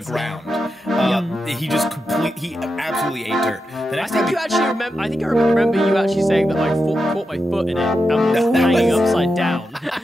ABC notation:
X:1
M:3/4
L:1/8
Q:"Swing" 1/4=148
K:Eb
V:1 name="Accordion"
E,2 [G,B,E] z [G,B,E] z | B,,2 [G,B,E] z [G,B,E] z | F,,2 [=A,CF] z [A,CF] z | C,2 [=A,CF] z [A,CF] z |
z2 [G,B,E] z [G,B,E] z | z2 [G,B,E] z [G,B,E] z | z2 [F,=A,C] z [F,A,C] z | z2 [F,=A,C] z [F,A,C] z |]
V:2 name="Euphonium"
z6 | z6 | z6 | z6 |
z2 B,2 G,2 | G,2 E,3 z | z2 F, =A,2 B, | C B, =A, F,2 z |]
V:3 name="Tuba" clef=bass
z6 | z6 | z6 | z6 |
E,,6 | E,,6 | F,,6 | F,,6 |]